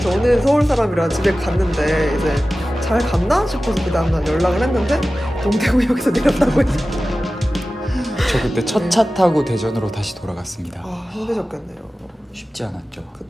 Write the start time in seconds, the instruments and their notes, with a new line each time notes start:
Already playing: wobble bass C#2, analog synth pad A#3 D#4 F#4 C#5, ambient pad D#4 A#4 C#5 F#5
0.02 closed hi-hat
0.07 closed hi-hat
0.11 closed hi-hat
0.29 wobble bass F#1
0.47 closed hi-hat
0.61 analog synth pad B3 F4 G#4, ambient pad F4, kick, closed hi-hat
0.64 closed hi-hat
0.66 closed hi-hat
0.69 closed hi-hat
0.71 closed hi-hat
0.74 closed hi-hat
0.76 closed hi-hat
0.88 ambient pad B4
0.92 tonewheel organ D#4 F4 G#4 B4
1.10 wobble bass B1, closed hi-hat
1.24 snare, closed hi-hat
1.56 wobble bass B1, kick
1.70 ambient pad G#5, snare, closed hi-hat
1.77 snare
1.81 snare
1.84 wobble bass G#1, snare
1.88 snare, closed hi-hat
1.92 snare
1.97 snare
2.01 snare
2.06 snare
2.09 snare
2.12 snare
2.16 snare
2.19 snare
2.24 snare
2.28 snare
2.32 snare
2.37 kick, closed hi-hat
2.50 wobble bass C#2, snare, closed hi-hat
3.00 wobble bass B1, closed hi-hat
3.12 wobble bass F#1, analog synth pad A#3 C#4 F#4, ambient pad F#4, kick, closed hi-hat
3.63 closed hi-hat
3.77 wobble bass C#2, ambient pad A#4, snare, closed hi-hat
4.08 kick
4.26 ambient pad A#5, snare, closed hi-hat
4.40 wobble bass C#2, closed hi-hat
4.57 snare
4.89 tonewheel organ C#4 F#4 A#4 C#5, closed hi-hat
5.03 wobble bass C#2, snare, closed hi-hat
5.34 wobble bass A#1
5.52 closed hi-hat
5.66 analog synth pad G#3 D#4 F4 C5, ambient pad F4, kick, closed hi-hat
5.97 tonewheel organ D#4 F4 G#4 C5
6.15 wobble bass D#1, closed hi-hat
6.29 snare, closed hi-hat
6.34 ambient pad C5
6.61 wobble bass D#1, ambient pad D#5, kick
6.78 ambient pad G#5, snare, closed hi-hat
6.82 snare
6.88 snare
6.92 wobble bass F1, snare, closed hi-hat
6.98 snare
7.03 snare
7.10 snare
7.24 snare
7.41 tonewheel organ D#4 F4 G#4 C5, kick, closed hi-hat
7.55 snare, closed hi-hat
7.87 kick
8.04 closed hi-hat
8.18 wobble bass D#1, tonewheel organ C#4 F4 F#4 A#4, ambient pad F#4, kick, crash
8.29 ambient pad C#5
8.39 ambient pad D#5
8.47 ambient pad A#5